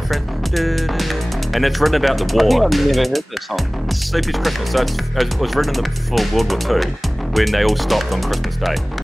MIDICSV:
0, 0, Header, 1, 4, 480
1, 0, Start_track
1, 0, Tempo, 431655
1, 147, Time_signature, 4, 2, 24, 8
1, 10035, End_track
2, 0, Start_track
2, 0, Title_t, "Wobble bass"
2, 0, Program_c, 0, 39
2, 147, Note_on_c, 0, 27, 97
2, 488, Note_off_c, 0, 27, 0
2, 988, Note_on_c, 0, 30, 100
2, 1208, Note_off_c, 0, 30, 0
2, 1227, Note_on_c, 0, 34, 99
2, 1448, Note_off_c, 0, 34, 0
2, 1468, Note_on_c, 0, 27, 98
2, 1688, Note_off_c, 0, 27, 0
2, 2067, Note_on_c, 0, 30, 101
2, 2288, Note_off_c, 0, 30, 0
2, 2307, Note_on_c, 0, 27, 94
2, 2648, Note_off_c, 0, 27, 0
2, 3987, Note_on_c, 0, 27, 101
2, 4328, Note_off_c, 0, 27, 0
2, 4827, Note_on_c, 0, 30, 105
2, 5048, Note_off_c, 0, 30, 0
2, 5068, Note_on_c, 0, 34, 100
2, 5288, Note_off_c, 0, 34, 0
2, 5307, Note_on_c, 0, 27, 97
2, 5528, Note_off_c, 0, 27, 0
2, 5907, Note_on_c, 0, 30, 104
2, 6128, Note_off_c, 0, 30, 0
2, 6147, Note_on_c, 0, 27, 99
2, 6488, Note_off_c, 0, 27, 0
2, 7228, Note_on_c, 0, 34, 95
2, 7688, Note_off_c, 0, 34, 0
2, 7827, Note_on_c, 0, 28, 95
2, 8168, Note_off_c, 0, 28, 0
2, 8668, Note_on_c, 0, 30, 99
2, 8888, Note_off_c, 0, 30, 0
2, 8908, Note_on_c, 0, 35, 100
2, 9128, Note_off_c, 0, 35, 0
2, 9147, Note_on_c, 0, 28, 94
2, 9368, Note_off_c, 0, 28, 0
2, 9747, Note_on_c, 0, 30, 101
2, 9968, Note_off_c, 0, 30, 0
2, 9987, Note_on_c, 0, 28, 96
2, 10035, Note_off_c, 0, 28, 0
2, 10035, End_track
3, 0, Start_track
3, 0, Title_t, "Wobble bass"
3, 0, Program_c, 1, 39
3, 28, Note_on_c, 1, 28, 93
3, 128, Note_off_c, 1, 28, 0
3, 507, Note_on_c, 1, 30, 95
3, 968, Note_off_c, 1, 30, 0
3, 1708, Note_on_c, 1, 27, 102
3, 2048, Note_off_c, 1, 27, 0
3, 2667, Note_on_c, 1, 28, 96
3, 3368, Note_off_c, 1, 28, 0
3, 4347, Note_on_c, 1, 30, 98
3, 4808, Note_off_c, 1, 30, 0
3, 5548, Note_on_c, 1, 27, 106
3, 5888, Note_off_c, 1, 27, 0
3, 6507, Note_on_c, 1, 27, 98
3, 6848, Note_off_c, 1, 27, 0
3, 6867, Note_on_c, 1, 27, 102
3, 7208, Note_off_c, 1, 27, 0
3, 8187, Note_on_c, 1, 30, 99
3, 8648, Note_off_c, 1, 30, 0
3, 9387, Note_on_c, 1, 28, 109
3, 9728, Note_off_c, 1, 28, 0
3, 10035, End_track
4, 0, Start_track
4, 0, Title_t, "Drums"
4, 27, Note_on_c, 9, 45, 87
4, 139, Note_off_c, 9, 45, 0
4, 146, Note_on_c, 9, 36, 114
4, 147, Note_on_c, 9, 42, 81
4, 258, Note_off_c, 9, 36, 0
4, 258, Note_off_c, 9, 42, 0
4, 507, Note_on_c, 9, 36, 113
4, 508, Note_on_c, 9, 42, 58
4, 618, Note_off_c, 9, 36, 0
4, 619, Note_off_c, 9, 42, 0
4, 627, Note_on_c, 9, 42, 77
4, 738, Note_off_c, 9, 42, 0
4, 867, Note_on_c, 9, 42, 52
4, 978, Note_off_c, 9, 42, 0
4, 1107, Note_on_c, 9, 38, 124
4, 1107, Note_on_c, 9, 42, 86
4, 1218, Note_off_c, 9, 38, 0
4, 1218, Note_off_c, 9, 42, 0
4, 1227, Note_on_c, 9, 26, 89
4, 1338, Note_off_c, 9, 26, 0
4, 1346, Note_on_c, 9, 42, 54
4, 1457, Note_off_c, 9, 42, 0
4, 1467, Note_on_c, 9, 42, 55
4, 1578, Note_off_c, 9, 42, 0
4, 1586, Note_on_c, 9, 42, 84
4, 1697, Note_off_c, 9, 42, 0
4, 1707, Note_on_c, 9, 26, 56
4, 1818, Note_off_c, 9, 26, 0
4, 1947, Note_on_c, 9, 26, 70
4, 2058, Note_off_c, 9, 26, 0
4, 2066, Note_on_c, 9, 36, 119
4, 2066, Note_on_c, 9, 42, 79
4, 2177, Note_off_c, 9, 36, 0
4, 2177, Note_off_c, 9, 42, 0
4, 2306, Note_on_c, 9, 26, 54
4, 2417, Note_off_c, 9, 26, 0
4, 2427, Note_on_c, 9, 42, 60
4, 2538, Note_off_c, 9, 42, 0
4, 2547, Note_on_c, 9, 42, 80
4, 2658, Note_off_c, 9, 42, 0
4, 2667, Note_on_c, 9, 26, 53
4, 2778, Note_off_c, 9, 26, 0
4, 2786, Note_on_c, 9, 42, 56
4, 2898, Note_off_c, 9, 42, 0
4, 3027, Note_on_c, 9, 38, 127
4, 3027, Note_on_c, 9, 42, 84
4, 3138, Note_off_c, 9, 38, 0
4, 3138, Note_off_c, 9, 42, 0
4, 3266, Note_on_c, 9, 42, 56
4, 3378, Note_off_c, 9, 42, 0
4, 3387, Note_on_c, 9, 42, 54
4, 3498, Note_off_c, 9, 42, 0
4, 3507, Note_on_c, 9, 42, 85
4, 3618, Note_off_c, 9, 42, 0
4, 3747, Note_on_c, 9, 26, 82
4, 3858, Note_off_c, 9, 26, 0
4, 3987, Note_on_c, 9, 36, 113
4, 3987, Note_on_c, 9, 42, 78
4, 4098, Note_off_c, 9, 36, 0
4, 4098, Note_off_c, 9, 42, 0
4, 4347, Note_on_c, 9, 36, 113
4, 4347, Note_on_c, 9, 42, 59
4, 4458, Note_off_c, 9, 36, 0
4, 4458, Note_off_c, 9, 42, 0
4, 4467, Note_on_c, 9, 42, 77
4, 4578, Note_off_c, 9, 42, 0
4, 4707, Note_on_c, 9, 42, 55
4, 4818, Note_off_c, 9, 42, 0
4, 4947, Note_on_c, 9, 38, 127
4, 4947, Note_on_c, 9, 42, 87
4, 5058, Note_off_c, 9, 38, 0
4, 5058, Note_off_c, 9, 42, 0
4, 5067, Note_on_c, 9, 26, 79
4, 5178, Note_off_c, 9, 26, 0
4, 5187, Note_on_c, 9, 42, 54
4, 5298, Note_off_c, 9, 42, 0
4, 5307, Note_on_c, 9, 42, 51
4, 5419, Note_off_c, 9, 42, 0
4, 5427, Note_on_c, 9, 42, 81
4, 5538, Note_off_c, 9, 42, 0
4, 5547, Note_on_c, 9, 26, 48
4, 5659, Note_off_c, 9, 26, 0
4, 5788, Note_on_c, 9, 26, 63
4, 5899, Note_off_c, 9, 26, 0
4, 5907, Note_on_c, 9, 36, 113
4, 5907, Note_on_c, 9, 42, 77
4, 6018, Note_off_c, 9, 36, 0
4, 6018, Note_off_c, 9, 42, 0
4, 6147, Note_on_c, 9, 26, 53
4, 6258, Note_off_c, 9, 26, 0
4, 6267, Note_on_c, 9, 42, 53
4, 6379, Note_off_c, 9, 42, 0
4, 6387, Note_on_c, 9, 42, 73
4, 6498, Note_off_c, 9, 42, 0
4, 6507, Note_on_c, 9, 26, 49
4, 6619, Note_off_c, 9, 26, 0
4, 6627, Note_on_c, 9, 42, 54
4, 6738, Note_off_c, 9, 42, 0
4, 6867, Note_on_c, 9, 38, 127
4, 6867, Note_on_c, 9, 42, 83
4, 6979, Note_off_c, 9, 38, 0
4, 6979, Note_off_c, 9, 42, 0
4, 7108, Note_on_c, 9, 42, 51
4, 7219, Note_off_c, 9, 42, 0
4, 7228, Note_on_c, 9, 42, 52
4, 7340, Note_off_c, 9, 42, 0
4, 7348, Note_on_c, 9, 42, 75
4, 7459, Note_off_c, 9, 42, 0
4, 7588, Note_on_c, 9, 26, 78
4, 7699, Note_off_c, 9, 26, 0
4, 7827, Note_on_c, 9, 36, 114
4, 7828, Note_on_c, 9, 42, 75
4, 7938, Note_off_c, 9, 36, 0
4, 7939, Note_off_c, 9, 42, 0
4, 8187, Note_on_c, 9, 36, 104
4, 8188, Note_on_c, 9, 42, 55
4, 8298, Note_off_c, 9, 36, 0
4, 8299, Note_off_c, 9, 42, 0
4, 8308, Note_on_c, 9, 42, 78
4, 8419, Note_off_c, 9, 42, 0
4, 8547, Note_on_c, 9, 42, 48
4, 8658, Note_off_c, 9, 42, 0
4, 8787, Note_on_c, 9, 38, 121
4, 8787, Note_on_c, 9, 42, 80
4, 8898, Note_off_c, 9, 38, 0
4, 8898, Note_off_c, 9, 42, 0
4, 8907, Note_on_c, 9, 26, 77
4, 9019, Note_off_c, 9, 26, 0
4, 9027, Note_on_c, 9, 42, 50
4, 9138, Note_off_c, 9, 42, 0
4, 9147, Note_on_c, 9, 42, 49
4, 9258, Note_off_c, 9, 42, 0
4, 9267, Note_on_c, 9, 42, 77
4, 9378, Note_off_c, 9, 42, 0
4, 9387, Note_on_c, 9, 26, 49
4, 9498, Note_off_c, 9, 26, 0
4, 9627, Note_on_c, 9, 26, 63
4, 9738, Note_off_c, 9, 26, 0
4, 9746, Note_on_c, 9, 42, 75
4, 9747, Note_on_c, 9, 36, 112
4, 9858, Note_off_c, 9, 36, 0
4, 9858, Note_off_c, 9, 42, 0
4, 9987, Note_on_c, 9, 26, 56
4, 10035, Note_off_c, 9, 26, 0
4, 10035, End_track
0, 0, End_of_file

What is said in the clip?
friends!" And it's written about the I think war. I've never heard that song. Sleepy's Christmas. So it's it was written in the, for World War II when they all stopped on Christmas Day,